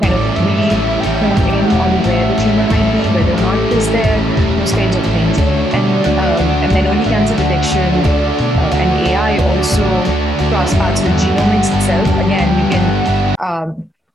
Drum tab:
HH |o-o-o-o-o-o-o-o-|o-o-o-o-o-o-o-o-|o-o-o-o-o-o-o-o-|o-o-o-o-o-o-o-o-|
SD |----------------|----------------|----------------|----------------|
BD |o-------o-------|o--o----o-o-----|o-------o-------|o--o----o-o-----|

HH |o-o-o-o-o-o-o-o-|
SD |---oo-------o---|
BD |o-------o-------|